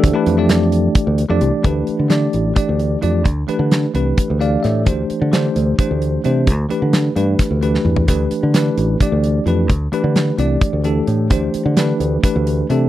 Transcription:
<<
  \new Staff \with { instrumentName = "Tine electric piano" } { \time 7/8 \key d \dorian \tempo 4 = 130 << { r2. r8 | r2. r8 | r2 r8 f''8 e''8 | r2. r8 |
r2. r8 | r2. r8 | r2. r8 | r2. r8 | } \\ { <e a d' g' a'>16 <e a d' g' b'>8 <e a d' g' d''>4.~ <e a d' g' d''>16 r16 <e a d' g' d''>8. | <e a d' g' b'>4 <e a d' g' d''>4 <e a d' g' d''>4 <e a d' g' d''>8 | r8 <e a d' g' b'>4 <e a d' g' b'>4 <e a d' g' d''>4 | <e a d' g' c''>4 <e a d' g' c''>4 <e a d' g' c''>4 <e a d' g' c''>8 |
r8 <e a d' g' b'>4 <e a d' g' b'>4 <e a d' g' b'>4 | <e a d' g' b'>4 <e a d' g' b'>4 <e a d' g' d''>4 <e a d' g' b'>8 | r8 <e a d' g' b'>4 <e a d' g' d''>4 <e a d' g' a'>4 | <e a d' g' c''>4 <e a d' g' b'>4 <e a d' g' b'>4 <e a d' g' a'>8 | } >> }
  \new Staff \with { instrumentName = "Fingered electric bass" } { \clef bass \time 7/8 \key d \dorian d,16 r16 f,4.~ f,16 d,8 f,16 c,16 r16 | d,8 r16 d8. a,,8 r16 d,8. f,8 | d,8 r16 d8. c,8 r16 d,8. a,8 | d,8 r16 d8. d,8 r16 d,8. c8 |
d,8 r16 d8. g,8 r16 d,8. e,8 | d,8 r16 d8. a,,8 r16 d,8. f,8 | d,8 r16 d8. c,8 r16 d,8. a,8 | d,8 r16 d8. d,8 r16 d,8. c8 | }
  \new DrumStaff \with { instrumentName = "Drums" } \drummode { \time 7/8 <hh bd>8 hh8 <hh sn>8 hh8 <hh bd>8 hh8 hh8 | <hh bd>8 hh8 <hh sn>8 hh8 <hh bd>8 hh8 hh8 | <hh bd>8 hh8 <hh sn>8 hh8 <hh bd>8 hh8 <hh sn>8 | <hh bd>8 hh8 <hh sn>8 hh8 <hh bd>8 hh8 hh8 |
<hh bd>8 hh8 <hh sn>8 hh8 <hh bd sn>8 hh16 sn16 toml16 tomfh16 | <hh bd>8 hh8 <hh sn>8 hh8 <hh bd>8 hh8 hh8 | <hh bd>8 hh8 <hh sn>8 hh8 <hh bd>8 hh8 hh8 | <hh bd>8 hh8 <hh sn>8 hh8 <hh bd>8 hh8 hh8 | }
>>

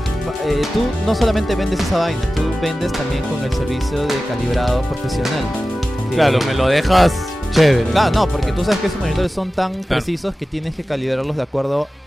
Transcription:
<<
  \new Staff \with { instrumentName = "Analog polysynth" } { \time 4/4 \key e \minor \tempo 4 = 104 <d' fis' g' a'>1 | <c' d' g' b'>1~ | <c' d' g' b'>1 | <d' fis' g' a'>1 | }
  \new Staff \with { instrumentName = "Analog synth bass" } { \clef bass \time 4/4 \key e \minor e,,8 r16 e,,16 r16 e,,16 e,8 d,8 a,,8 e,16 r16 a,,16 e,,16 | a,,8 r16 a,,16 r16 a,,16 a,8 e,8 c,8 r8 e,,8 | a,,8 r16 a,,16 r16 a,,16 a,8 r16 a,16 r16 a,16 a,16 d,16 r16 b,,16 | e,,8 r16 e,,16 r16 e,,16 e,8 b,,8 g,,8 r8 b,,8 | }
  \new DrumStaff \with { instrumentName = "Drums" } \drummode { \time 4/4 <hh bd>16 hh16 hh16 hh16 <hc sn>16 hh16 hho16 hh16 <hh bd>16 hh16 hh16 hh16 <hc sn>16 hh16 hho16 <hh bd>16 | <hh bd>16 hh16 hh16 hh16 <hc sn>16 hh16 hho16 hh16 <hh bd>16 hh16 <hh bd>16 hh16 <hc sn>16 hh16 hho16 <hh bd>16 | <hh bd>16 hh16 hh16 hh16 <hc sn>16 hh16 hh16 hh16 <hh bd>16 hh16 hh16 hh16 <hc sn>16 hh16 hho16 <hh bd>16 | <hh bd>16 hh16 hh16 hh16 <hc sn>16 hh16 hho16 hh16 <hh bd>16 hh16 <hh bd>16 hh16 <hc sn>16 hh16 hho16 <hh bd>16 | }
>>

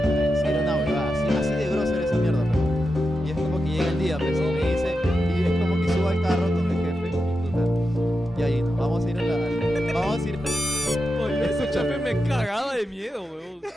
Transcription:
<<
  \new Staff \with { instrumentName = "Electric slide guitar" } { \time 6/8 \key bes \major \tempo 4. = 48 d''8 ees''8 d''8 c''4 r8 | r2 bes'8 c''8 | a'2~ a'8 r8 | r2 bes'8 bes'8 |
a'8 a'8 c''8 d''4 r8 | }
  \new Staff \with { instrumentName = "Felt piano" } { \time 6/8 \key bes \major <a d' fis'>8 <a d' fis'>8 <a d' fis'>8 <a d' fis'>8 <a d' fis'>8 <a d' fis'>8 | <c' ees' g'>8 <c' ees' g'>8 <c' ees' g'>8 <c' ees' g'>8 <c' ees' g'>8 <c' ees' g'>8 | <c' f' a'>8 <c' f' a'>8 <c' f' a'>8 <c' f' a'>8 <c' f' a'>8 <c' f' a'>8 | <d' f' bes'>8 <d' f' bes'>8 <d' f' bes'>8 <d' f' bes'>8 <d' f' bes'>8 <d' f' bes'>8 |
<d' fis' a'>8 <d' fis' a'>8 <d' fis' a'>8 <d' fis' a'>8 <d' fis' a'>8 <d' fis' a'>8 | }
  \new Staff \with { instrumentName = "Analog synth pad" } { \time 6/8 \key bes \major << { <d a'>2. | c'2.~ | c'2. | d'2. |
<d a'>2. | } \\ { <a fis'>2. | <ees g>2. | <f a>2. | <f bes>2. |
fis'2. | } >> }
  \new Staff \with { instrumentName = "Fingered electric bass" } { \clef bass \time 6/8 \key bes \major d,4 d,4. bes,,8 | ees,4 ees,4. c,8 | f,4 f,4. f,,8 | bes,,4 bes,,4. a,,8 |
d,4 d,4. bes,,8 | }
  \new DrumStaff \with { instrumentName = "Drums" } \drummode { \time 6/8 <hh bd>8 hh8 hh8 <hh sn>8 hh8 hh8 | <hh bd>8 hh8 hh8 <hh sn>8 hh8 <hh bd>8 | <hh bd>8 hh8 <hh sn>8 <hh sn>8 hh8 hh8 | r4. r4. |
r4. r4. | }
>>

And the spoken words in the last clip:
O sea, si A era la una huevada, mierda. así, así de grosso era esa mierda, pues. Y es como que llega el día, pues, y Certificado me por dice, Pantone. y es como que suba al carro con el jefe, y puta, ya allí no, vamos a ir a la, al- vamos a ir, Oye, ese jefe me cagaba de miedo, weón.